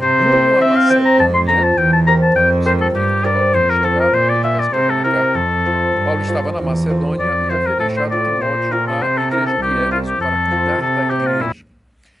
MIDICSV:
0, 0, Header, 1, 4, 480
1, 0, Start_track
1, 0, Key_signature, -1, "major"
1, 0, Tempo, 588235
1, 16, Time_signature, 3, 2, 24, 8
1, 3375, Tempo, 612245
1, 6255, Tempo, 599401
1, 9231, End_track
2, 0, Start_track
2, 0, Title_t, "Oboe"
2, 0, Program_c, 0, 68
2, 13, Note_on_c, 0, 72, 91
2, 462, Note_off_c, 0, 72, 0
2, 501, Note_on_c, 0, 76, 88
2, 619, Note_on_c, 0, 77, 83
2, 632, Note_off_c, 0, 76, 0
2, 729, Note_off_c, 0, 77, 0
2, 734, Note_on_c, 0, 79, 88
2, 787, Note_off_c, 0, 79, 0
2, 859, Note_on_c, 0, 82, 85
2, 972, Note_off_c, 0, 82, 0
2, 975, Note_on_c, 0, 81, 87
2, 1028, Note_off_c, 0, 81, 0
2, 1091, Note_on_c, 0, 84, 81
2, 1144, Note_off_c, 0, 84, 0
2, 1206, Note_on_c, 0, 82, 93
2, 1331, Note_on_c, 0, 81, 81
2, 1343, Note_off_c, 0, 82, 0
2, 1449, Note_on_c, 0, 79, 92
2, 1462, Note_off_c, 0, 81, 0
2, 1569, Note_off_c, 0, 79, 0
2, 1575, Note_on_c, 0, 81, 83
2, 1627, Note_off_c, 0, 81, 0
2, 1687, Note_on_c, 0, 82, 94
2, 1741, Note_off_c, 0, 82, 0
2, 1814, Note_on_c, 0, 81, 77
2, 1919, Note_off_c, 0, 81, 0
2, 1924, Note_on_c, 0, 79, 90
2, 2034, Note_off_c, 0, 79, 0
2, 2171, Note_on_c, 0, 72, 76
2, 2225, Note_off_c, 0, 72, 0
2, 2292, Note_on_c, 0, 69, 69
2, 2346, Note_off_c, 0, 69, 0
2, 2411, Note_on_c, 0, 67, 73
2, 2648, Note_on_c, 0, 74, 89
2, 2660, Note_off_c, 0, 67, 0
2, 2890, Note_on_c, 0, 72, 78
2, 2903, Note_off_c, 0, 74, 0
2, 3015, Note_on_c, 0, 70, 73
2, 3027, Note_off_c, 0, 72, 0
2, 3136, Note_on_c, 0, 69, 78
2, 3148, Note_off_c, 0, 70, 0
2, 3256, Note_off_c, 0, 69, 0
2, 3263, Note_on_c, 0, 70, 70
2, 3376, Note_on_c, 0, 72, 80
2, 3387, Note_off_c, 0, 70, 0
2, 3497, Note_on_c, 0, 74, 71
2, 3508, Note_off_c, 0, 72, 0
2, 3606, Note_off_c, 0, 74, 0
2, 3611, Note_on_c, 0, 76, 77
2, 3734, Note_on_c, 0, 74, 64
2, 3745, Note_off_c, 0, 76, 0
2, 3842, Note_on_c, 0, 72, 74
2, 3854, Note_off_c, 0, 74, 0
2, 3971, Note_on_c, 0, 69, 66
2, 3983, Note_off_c, 0, 72, 0
2, 4075, Note_off_c, 0, 69, 0
2, 4079, Note_on_c, 0, 70, 70
2, 4325, Note_on_c, 0, 69, 78
2, 4337, Note_off_c, 0, 70, 0
2, 5296, Note_off_c, 0, 69, 0
2, 5772, Note_on_c, 0, 74, 72
2, 6010, Note_on_c, 0, 72, 61
2, 6022, Note_off_c, 0, 74, 0
2, 6136, Note_on_c, 0, 70, 57
2, 6148, Note_off_c, 0, 72, 0
2, 6240, Note_off_c, 0, 70, 0
2, 6245, Note_on_c, 0, 69, 68
2, 6302, Note_off_c, 0, 69, 0
2, 6379, Note_on_c, 0, 72, 61
2, 6433, Note_off_c, 0, 72, 0
2, 6492, Note_on_c, 0, 74, 69
2, 6738, Note_on_c, 0, 72, 60
2, 6750, Note_off_c, 0, 74, 0
2, 6979, Note_on_c, 0, 70, 70
2, 6991, Note_off_c, 0, 72, 0
2, 7099, Note_off_c, 0, 70, 0
2, 7103, Note_on_c, 0, 69, 62
2, 7221, Note_on_c, 0, 72, 72
2, 7233, Note_off_c, 0, 69, 0
2, 7345, Note_on_c, 0, 69, 66
2, 7357, Note_off_c, 0, 72, 0
2, 7452, Note_off_c, 0, 69, 0
2, 7457, Note_on_c, 0, 70, 65
2, 7574, Note_off_c, 0, 70, 0
2, 7582, Note_on_c, 0, 69, 62
2, 7696, Note_off_c, 0, 69, 0
2, 7702, Note_on_c, 0, 67, 65
2, 7933, Note_off_c, 0, 67, 0
2, 7943, Note_on_c, 0, 65, 64
2, 7996, Note_off_c, 0, 65, 0
2, 8065, Note_on_c, 0, 67, 59
2, 8174, Note_off_c, 0, 67, 0
2, 8179, Note_on_c, 0, 69, 71
2, 8649, Note_off_c, 0, 69, 0
2, 8658, Note_on_c, 0, 69, 74
2, 8891, Note_on_c, 0, 67, 62
2, 8903, Note_off_c, 0, 69, 0
2, 9021, Note_on_c, 0, 65, 61
2, 9033, Note_off_c, 0, 67, 0
2, 9136, Note_on_c, 0, 64, 66
2, 9148, Note_off_c, 0, 65, 0
2, 9231, Note_off_c, 0, 64, 0
2, 9231, End_track
3, 0, Start_track
3, 0, Title_t, "Lute"
3, 0, Program_c, 1, 24
3, 19, Note_on_c, 1, 48, 56
3, 258, Note_on_c, 1, 60, 44
3, 261, Note_on_c, 1, 64, 44
3, 264, Note_on_c, 1, 67, 46
3, 465, Note_off_c, 1, 48, 0
3, 491, Note_off_c, 1, 60, 0
3, 501, Note_on_c, 1, 60, 54
3, 703, Note_off_c, 1, 64, 0
3, 705, Note_off_c, 1, 67, 0
3, 727, Note_off_c, 1, 60, 0
3, 737, Note_on_c, 1, 60, 43
3, 742, Note_on_c, 1, 64, 47
3, 743, Note_on_c, 1, 67, 48
3, 949, Note_off_c, 1, 60, 0
3, 951, Note_off_c, 1, 64, 0
3, 952, Note_off_c, 1, 67, 0
3, 976, Note_on_c, 1, 41, 54
3, 1211, Note_on_c, 1, 60, 48
3, 1215, Note_on_c, 1, 65, 47
3, 1220, Note_on_c, 1, 69, 49
3, 1418, Note_off_c, 1, 41, 0
3, 1426, Note_off_c, 1, 60, 0
3, 1428, Note_off_c, 1, 65, 0
3, 1430, Note_off_c, 1, 69, 0
3, 1451, Note_on_c, 1, 40, 57
3, 1691, Note_on_c, 1, 60, 43
3, 1695, Note_on_c, 1, 67, 45
3, 1698, Note_on_c, 1, 70, 50
3, 1898, Note_off_c, 1, 40, 0
3, 1926, Note_on_c, 1, 41, 53
3, 2139, Note_off_c, 1, 60, 0
3, 2141, Note_off_c, 1, 67, 0
3, 2142, Note_off_c, 1, 70, 0
3, 2164, Note_on_c, 1, 60, 42
3, 2166, Note_on_c, 1, 67, 44
3, 2172, Note_on_c, 1, 70, 46
3, 2376, Note_off_c, 1, 41, 0
3, 2405, Note_on_c, 1, 43, 58
3, 2615, Note_off_c, 1, 60, 0
3, 2617, Note_off_c, 1, 67, 0
3, 2618, Note_off_c, 1, 70, 0
3, 2644, Note_on_c, 1, 60, 45
3, 2648, Note_on_c, 1, 67, 44
3, 2651, Note_on_c, 1, 70, 49
3, 2857, Note_off_c, 1, 43, 0
3, 2865, Note_off_c, 1, 60, 0
3, 2867, Note_off_c, 1, 67, 0
3, 2868, Note_off_c, 1, 70, 0
3, 2883, Note_on_c, 1, 41, 51
3, 3123, Note_on_c, 1, 60, 40
3, 3127, Note_on_c, 1, 65, 39
3, 3133, Note_on_c, 1, 69, 46
3, 3340, Note_off_c, 1, 41, 0
3, 3346, Note_off_c, 1, 60, 0
3, 3349, Note_off_c, 1, 65, 0
3, 3352, Note_off_c, 1, 69, 0
3, 3606, Note_on_c, 1, 58, 40
3, 3610, Note_on_c, 1, 62, 38
3, 3612, Note_on_c, 1, 65, 42
3, 3821, Note_off_c, 1, 58, 0
3, 3822, Note_off_c, 1, 62, 0
3, 3825, Note_off_c, 1, 65, 0
3, 3847, Note_on_c, 1, 48, 51
3, 4085, Note_on_c, 1, 60, 39
3, 4091, Note_on_c, 1, 64, 43
3, 4296, Note_off_c, 1, 48, 0
3, 4303, Note_off_c, 1, 60, 0
3, 4306, Note_off_c, 1, 64, 0
3, 4321, Note_on_c, 1, 41, 43
3, 4565, Note_on_c, 1, 57, 34
3, 4569, Note_on_c, 1, 60, 36
3, 4572, Note_on_c, 1, 65, 36
3, 4778, Note_off_c, 1, 41, 0
3, 4787, Note_off_c, 1, 57, 0
3, 4787, Note_off_c, 1, 60, 0
3, 4808, Note_on_c, 1, 43, 43
3, 5026, Note_off_c, 1, 65, 0
3, 5055, Note_on_c, 1, 57, 35
3, 5059, Note_on_c, 1, 60, 34
3, 5063, Note_on_c, 1, 65, 38
3, 5263, Note_off_c, 1, 43, 0
3, 5273, Note_off_c, 1, 57, 0
3, 5274, Note_off_c, 1, 60, 0
3, 5294, Note_on_c, 1, 40, 44
3, 5510, Note_off_c, 1, 65, 0
3, 5536, Note_on_c, 1, 57, 35
3, 5542, Note_on_c, 1, 60, 35
3, 5542, Note_on_c, 1, 65, 39
3, 5745, Note_off_c, 1, 40, 0
3, 5754, Note_off_c, 1, 57, 0
3, 5755, Note_off_c, 1, 60, 0
3, 5756, Note_off_c, 1, 65, 0
3, 5776, Note_on_c, 1, 41, 40
3, 6011, Note_on_c, 1, 57, 34
3, 6017, Note_on_c, 1, 60, 34
3, 6017, Note_on_c, 1, 65, 36
3, 6223, Note_off_c, 1, 41, 0
3, 6250, Note_on_c, 1, 45, 42
3, 6462, Note_off_c, 1, 57, 0
3, 6463, Note_off_c, 1, 60, 0
3, 6464, Note_off_c, 1, 65, 0
3, 6501, Note_on_c, 1, 57, 33
3, 6505, Note_on_c, 1, 60, 33
3, 6508, Note_on_c, 1, 65, 35
3, 6702, Note_off_c, 1, 45, 0
3, 6715, Note_off_c, 1, 57, 0
3, 6718, Note_off_c, 1, 60, 0
3, 6741, Note_on_c, 1, 46, 42
3, 6952, Note_off_c, 1, 65, 0
3, 6980, Note_on_c, 1, 57, 35
3, 6983, Note_on_c, 1, 60, 35
3, 6988, Note_on_c, 1, 65, 38
3, 7189, Note_off_c, 1, 46, 0
3, 7196, Note_off_c, 1, 57, 0
3, 7198, Note_off_c, 1, 60, 0
3, 7200, Note_off_c, 1, 65, 0
3, 7222, Note_on_c, 1, 48, 41
3, 7457, Note_on_c, 1, 58, 34
3, 7459, Note_on_c, 1, 60, 35
3, 7464, Note_on_c, 1, 64, 37
3, 7665, Note_off_c, 1, 48, 0
3, 7902, Note_off_c, 1, 58, 0
3, 7904, Note_off_c, 1, 60, 0
3, 7905, Note_off_c, 1, 64, 0
3, 7936, Note_on_c, 1, 58, 33
3, 7939, Note_on_c, 1, 60, 33
3, 7941, Note_on_c, 1, 64, 38
3, 8152, Note_off_c, 1, 58, 0
3, 8153, Note_off_c, 1, 60, 0
3, 8155, Note_off_c, 1, 64, 0
3, 8172, Note_on_c, 1, 41, 43
3, 8415, Note_on_c, 1, 57, 35
3, 8419, Note_on_c, 1, 60, 36
3, 8421, Note_on_c, 1, 65, 37
3, 8623, Note_off_c, 1, 41, 0
3, 8632, Note_off_c, 1, 57, 0
3, 8634, Note_off_c, 1, 60, 0
3, 8635, Note_off_c, 1, 65, 0
3, 8653, Note_on_c, 1, 48, 44
3, 8893, Note_on_c, 1, 60, 35
3, 8898, Note_on_c, 1, 67, 39
3, 9101, Note_off_c, 1, 48, 0
3, 9129, Note_on_c, 1, 46, 42
3, 9231, Note_off_c, 1, 46, 0
3, 9231, Note_off_c, 1, 60, 0
3, 9231, Note_off_c, 1, 67, 0
3, 9231, End_track
4, 0, Start_track
4, 0, Title_t, "Cello"
4, 0, Program_c, 2, 42
4, 17, Note_on_c, 2, 48, 67
4, 464, Note_off_c, 2, 48, 0
4, 500, Note_on_c, 2, 60, 68
4, 976, Note_on_c, 2, 41, 66
4, 989, Note_off_c, 2, 60, 0
4, 1444, Note_off_c, 2, 41, 0
4, 1449, Note_on_c, 2, 40, 71
4, 1920, Note_off_c, 2, 40, 0
4, 1929, Note_on_c, 2, 41, 71
4, 2400, Note_off_c, 2, 41, 0
4, 2406, Note_on_c, 2, 43, 65
4, 2891, Note_on_c, 2, 41, 64
4, 2903, Note_off_c, 2, 43, 0
4, 3373, Note_off_c, 2, 41, 0
4, 3378, Note_on_c, 2, 46, 61
4, 3839, Note_off_c, 2, 46, 0
4, 3847, Note_on_c, 2, 48, 57
4, 4328, Note_on_c, 2, 41, 58
4, 4339, Note_off_c, 2, 48, 0
4, 4808, Note_off_c, 2, 41, 0
4, 4813, Note_on_c, 2, 43, 54
4, 5287, Note_off_c, 2, 43, 0
4, 5297, Note_on_c, 2, 40, 48
4, 5769, Note_off_c, 2, 40, 0
4, 5775, Note_on_c, 2, 41, 52
4, 6222, Note_off_c, 2, 41, 0
4, 6252, Note_on_c, 2, 45, 51
4, 6726, Note_off_c, 2, 45, 0
4, 6734, Note_on_c, 2, 46, 47
4, 7218, Note_on_c, 2, 48, 52
4, 7230, Note_off_c, 2, 46, 0
4, 7690, Note_off_c, 2, 48, 0
4, 7694, Note_on_c, 2, 36, 55
4, 8165, Note_off_c, 2, 36, 0
4, 8172, Note_on_c, 2, 41, 54
4, 8646, Note_off_c, 2, 41, 0
4, 8653, Note_on_c, 2, 48, 53
4, 9133, Note_on_c, 2, 46, 57
4, 9145, Note_off_c, 2, 48, 0
4, 9231, Note_off_c, 2, 46, 0
4, 9231, End_track
0, 0, End_of_file